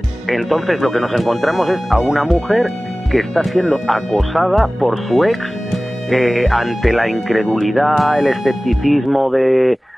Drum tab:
CC |x-----|------|------|------|
RD |-xxxxx|xxxxxx|xxxxxx|xxxxxx|
SD |---o--|---o--|---o--|---o--|
BD |o----o|o-o--o|o----o|o----o|